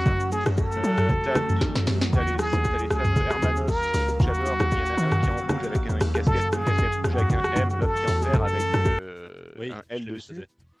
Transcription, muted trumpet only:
0.00 0.32 F#4 loud
0.32 0.44 G#4 loud
0.58 1.83 A4 loud
2.13 2.41 F#4 loud
2.39 2.91 G#4 loud
2.91 3.64 G#4 loud
3.69 4.17 A#4 loud
4.21 5.97 F#4 loud
6.27 6.55 A4 loud
6.53 7.05 G#4 loud
7.14 7.29 F#4 medium
7.31 7.68 F#4 loud
7.71 7.81 F#4 medium
7.83 8.24 A4 loud
8.23 8.36 G#4 loud
8.34 8.99 A4 loud

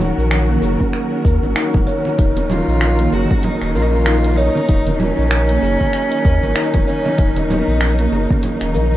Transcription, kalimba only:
0.00 0.30 D#4 loud
0.49 0.56 A#3 medium
0.62 0.79 G#4 medium
0.80 0.93 C#4 medium
1.25 1.42 A#4 medium
1.56 1.73 D#4 medium
1.87 2.17 C#5 loud
2.18 2.80 D#4 loud
2.99 3.07 A#3 medium
3.13 3.30 G#4 medium
3.31 3.43 C#4 medium
3.75 3.92 A#4 medium
4.07 4.24 D#4 medium
4.38 4.67 C#5 loud
4.69 5.30 D#4 medium
5.50 5.57 A#3 medium
5.63 5.80 G#4 medium
5.81 5.93 C#4 medium
6.25 6.42 A#4 medium
6.56 6.73 D#4 medium
6.87 7.17 C#5 medium
7.18 7.79 D#4 loud
7.99 8.06 A#3 medium
8.12 8.30 G#4 medium
8.31 8.43 C#4 medium
8.75 8.92 A#4 medium

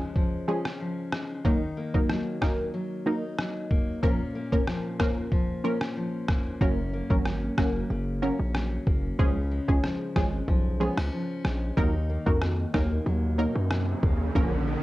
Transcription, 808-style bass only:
6.61 7.02 F#1 loud
7.10 7.49 G#1 medium
7.58 7.84 F#1 medium
7.90 8.31 F#1 loud
8.39 8.78 A#1 loud
8.87 9.13 F#1 loud
9.19 9.60 C#2 loud
9.68 9.81 C#2 medium
10.16 10.43 G#1 medium
10.48 10.89 B1 loud
10.97 11.10 C#2 medium
11.45 11.71 A#1 medium
11.77 12.18 D#2 loud
12.27 12.66 F2 medium
12.74 13.01 D#2 medium
13.06 13.47 D#2 loud
13.56 13.95 F#2 medium
14.03 14.30 D#2 medium
14.35 14.76 A#1 loud

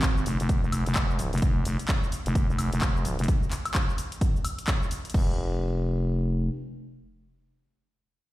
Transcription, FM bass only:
0.00 0.24 G#1 loud
0.26 0.38 F1 loud
0.40 0.61 F1 loud
0.63 0.84 F1 loud
0.86 1.31 F1 loud
1.33 1.41 F1 loud
1.42 1.64 F1 loud
1.66 1.77 F1 loud
2.26 2.47 F1 loud
2.49 2.70 F1 loud
2.73 3.17 F1 loud
3.19 3.27 F1 loud
5.14 6.50 F1 loud

